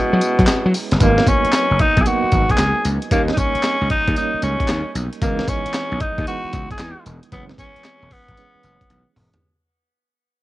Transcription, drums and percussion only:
0.21 closed hi-hat, tambourine
0.39 kick, closed hi-hat
0.47 snare, clap, closed hi-hat, tambourine
0.74 open hi-hat, tambourine
0.92 snare, closed hi-hat
1.00 kick, closed hi-hat, tambourine
1.18 snare
1.27 kick, closed hi-hat, tambourine
1.45 closed hi-hat
1.52 snare, clap, closed hi-hat, tambourine
1.79 kick, closed hi-hat
1.97 kick, closed hi-hat
2.06 closed hi-hat, tambourine
2.32 kick, closed hi-hat, tambourine
2.50 kick, closed hi-hat
2.58 snare, clap, closed hi-hat, tambourine
2.85 closed hi-hat, tambourine
3.02 closed hi-hat
3.11 kick, closed hi-hat, tambourine
3.28 snare
3.37 kick, closed hi-hat, tambourine
3.55 closed hi-hat
3.63 snare, clap, closed hi-hat, tambourine
3.90 kick, closed hi-hat
4.08 kick, closed hi-hat
4.16 closed hi-hat, tambourine
4.42 closed hi-hat, tambourine
4.60 kick, closed hi-hat
4.68 snare, clap, closed hi-hat, tambourine
4.95 closed hi-hat, tambourine
5.13 closed hi-hat
5.22 kick, closed hi-hat, tambourine
5.39 snare
5.48 kick, closed hi-hat, tambourine
5.66 closed hi-hat
5.74 snare, clap, closed hi-hat, tambourine
6.00 kick, closed hi-hat
6.18 kick, closed hi-hat
6.27 closed hi-hat, tambourine
6.53 kick, closed hi-hat, tambourine
6.71 kick, closed hi-hat
6.79 snare, clap, closed hi-hat, tambourine
7.06 closed hi-hat, tambourine
7.23 closed hi-hat
7.32 kick, closed hi-hat, tambourine
7.49 snare
7.58 kick, closed hi-hat, tambourine
7.76 closed hi-hat
7.84 snare, clap, closed hi-hat, tambourine
8.11 kick, open hi-hat
8.29 kick, closed hi-hat
8.37 closed hi-hat, tambourine
8.63 closed hi-hat, tambourine
8.81 kick, closed hi-hat
8.90 closed hi-hat, high tom
9.16 mid tom, open hi-hat
9.34 closed hi-hat, floor tom

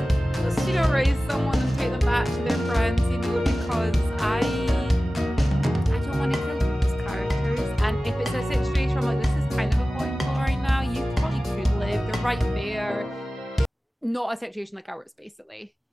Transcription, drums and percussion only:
0.10 kick, closed hi-hat
0.35 clap, closed hi-hat
0.58 snare, closed hi-hat
0.71 snare
0.84 kick, clap, closed hi-hat
1.05 kick, closed hi-hat
1.31 clap, closed hi-hat
1.53 kick, snare, closed hi-hat
1.66 snare
1.79 clap, closed hi-hat
2.01 kick, closed hi-hat
2.26 clap, closed hi-hat
2.50 snare, closed hi-hat
2.64 snare
2.75 kick, clap, closed hi-hat
2.98 kick, closed hi-hat
3.23 clap, closed hi-hat
3.46 kick, snare, closed hi-hat
3.59 snare
3.72 clap, closed hi-hat
3.94 kick, closed hi-hat
4.19 clap, closed hi-hat
4.42 snare, closed hi-hat
4.68 kick, clap, closed hi-hat
4.90 kick, closed hi-hat
5.16 clap, closed hi-hat
5.38 kick, snare
5.51 high tom
5.64 clap, mid tom
5.75 floor tom
5.86 kick, closed hi-hat
6.13 closed hi-hat
6.34 cross-stick, closed hi-hat
6.60 kick, closed hi-hat
6.82 kick, closed hi-hat
7.08 closed hi-hat
7.30 kick, cross-stick, closed hi-hat
7.43 cross-stick
7.57 closed hi-hat
7.78 kick, closed hi-hat
8.05 closed hi-hat
8.26 cross-stick, closed hi-hat
8.40 cross-stick
8.54 kick, closed hi-hat
8.75 kick, closed hi-hat
9.02 closed hi-hat
9.24 kick, cross-stick, closed hi-hat
9.51 closed hi-hat
9.72 kick, closed hi-hat
9.99 closed hi-hat
10.20 cross-stick, closed hi-hat
10.34 cross-stick
10.47 kick, closed hi-hat
10.69 kick, closed hi-hat
10.95 closed hi-hat
11.17 kick, cross-stick, closed hi-hat
11.30 cross-stick
11.45 closed hi-hat
11.65 kick, closed hi-hat
11.92 closed hi-hat
12.14 cross-stick, closed hi-hat
12.40 kick, closed hi-hat
13.58 kick, crash

